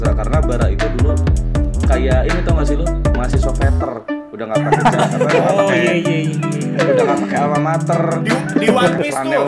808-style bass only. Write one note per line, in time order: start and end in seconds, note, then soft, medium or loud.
0.05 0.32 E1 loud
0.33 0.60 E1 loud
0.61 0.97 D1 loud
0.99 1.26 E2 loud
1.27 1.54 E1 loud
1.55 1.76 E1 loud
1.74 1.83 E2 loud
1.83 2.10 B1 loud
2.11 2.47 E1 loud
2.49 3.03 G1 loud
3.05 3.32 E1 loud
3.33 3.54 E1 loud
3.52 3.61 F#1 loud
3.61 3.79 E2 loud